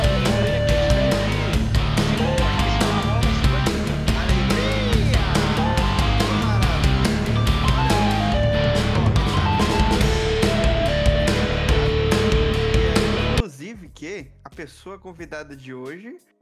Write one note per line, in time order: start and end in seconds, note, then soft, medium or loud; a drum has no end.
0.02 0.25 C2 medium
0.02 0.25 C3 medium
0.02 0.25 G3 medium
0.02 0.26 C4 loud
0.02 0.14 D5 medium
0.02 kick loud
0.02 ride medium
0.17 0.28 B4 medium
0.25 0.47 D1 medium
0.25 0.43 D2 medium
0.25 0.43 A2 medium
0.25 snare loud
0.25 ride medium
0.29 0.42 D5 medium
0.43 0.64 D2 medium
0.43 0.64 A2 medium
0.43 1.24 D5 loud
0.43 ride medium
0.50 0.69 D1 medium
0.67 0.89 D1 medium
0.67 0.89 D2 medium
0.67 0.89 A2 medium
0.67 0.89 D3 loud
0.67 kick medium
0.67 ride medium
0.89 1.10 C2 medium
0.89 1.10 C3 medium
0.89 1.11 G3 loud
0.89 1.11 C4 medium
0.89 kick loud
0.89 ride medium
1.11 1.51 G#1 medium
1.11 1.53 G#2 medium
1.11 1.53 D#3 loud
1.11 1.54 G#3 medium
1.11 snare loud
1.11 ride medium
1.32 ride medium
1.53 1.73 D1 medium
1.53 1.71 D2 medium
1.53 1.71 A2 medium
1.53 kick medium
1.53 ride medium
1.74 2.14 D1 medium
1.74 2.16 D2 medium
1.74 2.16 A2 loud
1.74 2.17 D3 medium
1.74 kick loud
1.74 ride medium
1.97 snare loud
1.97 ride medium
2.17 2.37 D1 medium
2.17 2.34 D2 medium
2.17 2.34 A2 medium
2.17 2.40 C5 medium
2.17 2.39 A5 medium
2.17 ride medium
2.37 2.58 G1 medium
2.37 2.58 G2 medium
2.37 2.59 D3 medium
2.37 2.59 G3 loud
2.37 2.60 A5 medium
2.37 kick loud
2.37 ride medium
2.42 2.58 C6 loud
2.58 2.99 G#1 medium
2.58 3.01 G#2 medium
2.58 3.01 D#3 medium
2.58 3.02 G#3 loud
2.58 2.79 F5 medium
2.58 2.80 D6 medium
2.58 kick loud
2.58 ride medium
2.80 snare loud
2.80 ride medium
2.85 3.65 D6 medium
3.01 3.22 D1 medium
3.01 3.19 D2 medium
3.01 3.19 A2 medium
3.01 ride medium
3.21 3.43 D1 medium
3.21 3.42 D2 medium
3.21 3.43 A2 loud
3.21 3.43 D3 medium
3.21 kick loud
3.21 ride medium
3.43 3.64 C2 medium
3.43 3.64 C3 medium
3.43 3.65 G3 medium
3.43 3.65 C4 loud
3.43 kick loud
3.43 ride medium
3.64 3.85 D1 medium
3.64 3.82 D2 medium
3.64 3.82 A2 medium
3.64 snare loud
3.64 ride medium
3.86 4.07 D1 medium
3.86 4.03 D2 medium
3.86 4.03 A2 medium
3.86 ride medium
4.07 4.28 D1 medium
4.07 4.28 D2 medium
4.07 4.29 A2 medium
4.07 4.29 D3 loud
4.07 kick loud
4.07 ride loud
4.28 4.49 C2 medium
4.28 4.49 C3 medium
4.28 4.49 G3 medium
4.28 4.49 C4 loud
4.28 kick loud
4.28 ride medium
4.49 4.90 G#1 medium
4.49 4.91 G#2 medium
4.49 4.92 D#3 medium
4.49 4.92 G#3 medium
4.49 snare loud
4.49 ride medium
4.71 ride medium
4.93 5.12 D1 medium
4.93 5.10 D2 medium
4.93 5.10 A2 medium
4.93 kick medium
4.93 ride medium
5.04 snare soft
5.13 5.53 D1 loud
5.13 5.54 D2 medium
5.13 5.54 A2 medium
5.13 5.56 D3 loud
5.13 kick loud
5.13 ride medium
5.35 snare loud
5.35 ride medium
5.55 5.76 D1 medium
5.55 5.73 D2 medium
5.55 5.73 A2 medium
5.55 5.78 C5 medium
5.55 5.78 A5 loud
5.55 ride medium
5.76 5.97 G1 medium
5.76 5.97 G2 medium
5.76 5.98 D3 loud
5.76 5.98 G3 medium
5.76 kick loud
5.76 ride medium
5.81 5.99 A5 medium
5.81 6.00 C6 medium
5.98 6.38 G#1 medium
5.98 6.40 G#2 medium
5.98 6.40 D#3 loud
5.98 6.40 G#3 loud
5.98 6.20 F5 medium
5.98 kick loud
5.98 ride medium
6.03 6.21 D6 medium
6.20 7.03 D6 medium
6.20 snare loud
6.20 ride medium
6.40 6.61 D1 medium
6.40 6.57 D2 medium
6.40 6.57 A2 medium
6.40 ride medium
6.62 6.82 D1 loud
6.62 6.81 D2 medium
6.62 6.82 A2 loud
6.62 6.83 D3 loud
6.62 kick loud
6.62 ride medium
6.82 7.04 C2 medium
6.82 7.03 C3 medium
6.82 7.04 G3 medium
6.82 7.04 C4 loud
6.82 kick loud
6.82 ride medium
7.04 7.25 D1 medium
7.04 7.21 D2 medium
7.04 7.21 A2 medium
7.04 snare loud
7.04 ride medium
7.25 7.46 D1 medium
7.25 7.42 D2 medium
7.25 7.42 A2 medium
7.25 ride medium
7.37 7.62 D6 medium
7.45 7.67 D1 medium
7.45 7.67 D2 loud
7.45 7.67 A2 loud
7.45 7.67 D3 medium
7.45 kick loud
7.45 ride medium
7.65 7.88 C2 medium
7.65 7.89 C3 medium
7.65 7.89 G3 medium
7.65 7.78 C6 medium
7.65 kick loud
7.65 ride medium
7.70 7.89 C4 loud
7.78 7.90 A5 medium
7.89 8.29 G#1 medium
7.89 8.31 G#2 medium
7.89 8.31 D#3 medium
7.89 8.32 G#3 medium
7.89 8.03 G#5 medium
7.89 snare loud
7.89 ride loud
8.07 8.20 G5 loud
8.11 ride medium
8.20 8.32 F5 medium
8.32 8.52 D1 medium
8.32 8.49 D2 medium
8.32 8.49 A2 medium
8.32 8.74 D5 loud
8.32 kick medium
8.43 high tom medium
8.53 8.93 D1 loud
8.53 8.94 D2 medium
8.53 8.95 A2 medium
8.53 8.95 D3 loud
8.64 high tom medium
8.75 snare medium
8.95 9.15 D1 medium
8.95 9.12 D2 medium
8.95 9.13 A2 medium
8.95 mid tom medium
9.06 mid tom medium
9.16 9.56 G1 medium
9.16 9.57 G2 medium
9.16 9.57 D3 medium
9.16 9.58 G3 loud
9.16 9.30 D6 loud
9.16 kick loud
9.27 snare medium
9.34 9.46 C6 loud
9.34 mid tom medium
9.46 9.59 A5 medium
9.57 9.98 D1 medium
9.57 9.99 D2 loud
9.57 10.00 A2 medium
9.57 10.00 D3 medium
9.57 9.73 C6 medium
9.57 snare medium
9.70 9.93 A5 loud
9.70 snare medium
9.80 10.00 B4 medium
9.80 kick medium
9.91 snare medium
10.01 10.20 D1 loud
10.01 10.42 D2 loud
10.01 10.41 A2 medium
10.01 10.43 D3 loud
10.01 10.45 A4 medium
10.01 kick loud
10.01 crash loud
10.01 crash medium
10.22 10.41 D1 medium
10.42 10.62 D1 medium
10.42 10.63 D2 medium
10.42 10.62 A2 medium
10.42 10.63 D3 medium
10.42 snare loud
10.42 crash medium
10.47 10.88 E5 medium
10.63 10.83 D1 medium
10.63 10.83 D2 medium
10.63 10.83 A2 medium
10.63 10.83 D3 loud
10.63 kick medium
10.84 11.04 D1 medium
10.84 11.25 D2 loud
10.84 11.25 A2 loud
10.84 11.26 D3 loud
10.84 crash medium
10.89 11.31 D5 medium
11.06 11.25 D1 medium
11.06 kick medium
11.26 11.47 D1 medium
11.26 11.46 D2 medium
11.26 11.48 A2 medium
11.26 11.48 D3 medium
11.26 11.71 B4 medium
11.26 snare loud
11.26 crash medium
11.48 11.68 D1 medium
11.48 11.67 D2 medium
11.48 11.68 A2 medium
11.48 11.68 D3 medium
11.69 11.88 D1 loud
11.69 12.09 D2 medium
11.69 12.09 A2 loud
11.69 12.10 D3 loud
11.69 13.17 A4 loud
11.69 kick loud
11.69 crash medium
11.91 12.10 D1 medium
12.10 12.32 D1 medium
12.10 12.31 D2 medium
12.10 12.31 A2 medium
12.10 12.32 D3 medium
12.10 snare loud
12.10 crash medium
12.32 12.52 D1 medium
12.32 12.50 D2 medium
12.32 12.51 A2 medium
12.32 12.52 D3 loud
12.32 kick medium
12.51 12.73 D1 medium
12.51 12.93 D2 loud
12.51 12.93 A2 loud
12.51 12.94 D3 loud
12.51 crash medium
12.74 12.94 D1 medium
12.74 kick medium
12.94 13.16 D1 loud
12.94 13.13 D2 medium
12.94 13.14 A2 medium
12.94 13.14 D3 loud
12.94 snare loud
12.94 crash medium
13.14 13.37 D1 medium
13.14 13.36 D2 medium
13.14 13.36 A2 medium
13.14 13.35 D3 loud
13.14 13.37 B4 medium
13.36 13.41 G2 loud
13.36 13.41 D3 loud
13.36 13.41 G3 loud
13.36 13.41 A4 loud